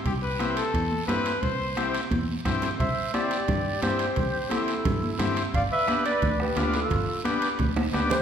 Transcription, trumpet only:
\new Staff \with { instrumentName = "Trumpet" } { \time 4/4 \key c \major \tempo 4 = 175 g'8 b'4 a'4. b'4 | c''4. r2 r8 | c''4 g'2 g'4~ | g'4 e'2~ e'8 r8 |
d''8 b'4 b'4 g'4 f'8~ | f'4 r2 r8 g'8 | }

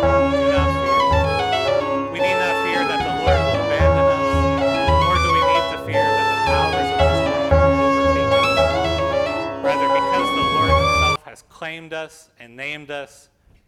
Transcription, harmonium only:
\new Staff \with { instrumentName = "Harmonium" } { \time 7/4 \tempo 4 = 113 e'16 cis'2 a'16 gis'16 fis'8 d'16 cis'16 r8 a'4 gis'4 e'8.~ | e'16 cis'4. e'8 b'4 b'8 r8 a'4 gis'4 e'8.~ | e'16 cis'4. cis''16 e''16 e'8 e'16 cis'16 d'16 e'16 r8 b'8.~ b'32 d''32 cis''4 d''8. | }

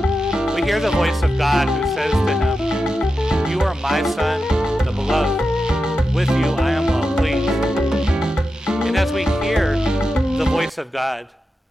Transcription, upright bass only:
\new Staff \with { instrumentName = "Upright bass" } { \clef bass \time 4/4 \key d \minor \tempo 4 = 202 g,,2 bes,,4 d,4 | c,2 e,4 g,4 | a,,2 cis,4 e,4 | d,2 f,4 a,,4 |
g,,2 bes,,4 d,4 | c,2 e,4 g,4 | a,,2 cis,4 e,4 | d,2 f,4 a,,4 |
g,,2 bes,,4 d,4 | }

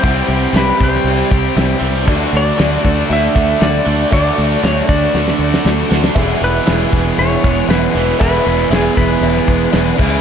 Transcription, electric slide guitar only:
\new Staff \with { instrumentName = "Electric slide guitar" } { \time 4/4 \key e \mixolydian \tempo 4 = 118 c''4 b'8 c''2 r8 | r8 d''4. e''4 d''4 | d''4 cis''8 d''2 r8 | r8 b'4. cis''4 b'4 |
b'4 gis'8 b'2 r8 | }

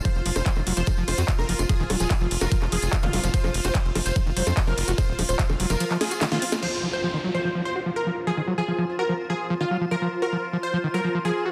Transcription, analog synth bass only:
\new Staff \with { instrumentName = "Analog synth bass" } { \clef bass \time 4/4 \key f \phrygian \tempo 4 = 146 r16 f,,16 f,,16 f,,16 r16 f,,16 f,,16 f,,16 r16 f,,16 f,,16 f,16 r16 f,,16 ges,,16 f,,16 | r16 ees,,16 ees,,16 ees,,16 r16 f,,16 f,,16 f,,16 r16 f,,16 f,,16 f,,16 r16 f,,16 f,,16 f,,16 | r16 f,,16 f,,16 f,,16 r16 f,,16 f,,16 f,,16 r16 f,,16 f,,16 f,16 r16 f,,16 ges,,16 f,,16 | r16 ees,,16 ees,,16 ees,,16 r16 f,,16 f,,16 f,,16 r2 |
r1 | r1 | r1 | }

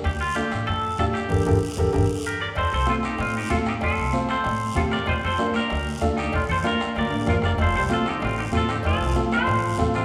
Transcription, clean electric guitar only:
\new Staff \with { instrumentName = "Clean electric guitar" } { \time 4/4 \key f \mixolydian \tempo 4 = 191 g'8 f'8 g'4 a'4 a'8 g'8~ | g'2. <g' bes'>8 <bes' d''>8 | <a' c''>8 <a' c''>8 <f' a'>8 <ees' g'>8 <c' f'>8 <ees' g'>8 <f' a'>8 <ees' g'>8 | <f' a'>4. <a' c''>4. <f' a'>8 <bes' d''>8 |
<f' c''>8 <a' c''>4 <g' bes'>4. r8 <ees' g'>8 | <d' f'>8 <a' c''>8 <f' bes'>4 <bes' d''>4 <f' bes'>8 <bes' d''>8 | <a' c''>8 <a' c''>8 <f' a'>8 <ees' g'>8 <c' f'>8 <ees' g'>8 <f' a'>8 <ees' g'>8 | <f' a'>4. <a' c''>2 <d' f'>8 | }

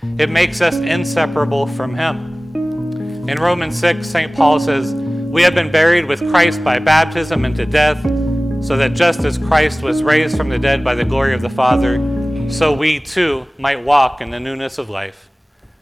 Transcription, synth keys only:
\new Staff \with { instrumentName = "Synth keys" } { \clef bass \time 4/4 \key bes \phrygian \tempo 4 = 131 bes,8 aes4 des'8 bes,8 aes8 bes,4 | b,8 gis4 dis'8 b,8 gis8 b,4 | bes,8 aes4 des'8 bes,8 aes8 bes,4 | aes,8 aes4 ees'8 aes,8 aes8 aes,4 |
bes,8 aes4 des'8 bes,8 aes8 bes,4 | b,8 gis4 dis'8 b,8 gis8 b,4 | bes,8 aes4 des'8 bes,8 aes8 bes,4 | }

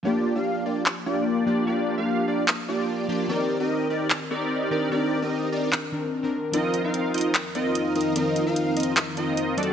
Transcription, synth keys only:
\new Staff \with { instrumentName = "Synth keys" } { \time 4/4 \key g \minor \tempo 4 = 148 <f bes d' g'>2.~ <f bes d' g'>8 <f bes d' g'>8 | <f bes d' g'>2.~ <f bes d' g'>8 <f bes d' g'>8 | <ees c' bes' d''>2.~ <ees c' bes' d''>8 <ees c' d' bes'>8 | <ees c' d' bes'>2~ <ees c' d' bes'>8 <ees c' d' bes'>16 r8 <ees c' d' bes'>8. |
<f c' ees' bes'>2.~ <f c' ees' bes'>8 <f c' ees' bes'>8 | <f c' ees' bes'>2.~ <f c' ees' bes'>8 <fis c' d' a'>8 | }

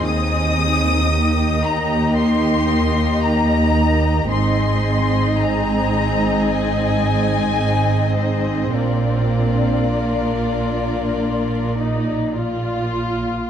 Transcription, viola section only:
\new Staff \with { instrumentName = "Viola section" } { \time 4/4 \key ees \major \tempo 4 = 55 << { ees'1 | ees'1 | d'2~ d'8 ees'8 f'4 | } \\ { c'4 bes2. | c'1~ | c'4 bes4. r4. | } >> }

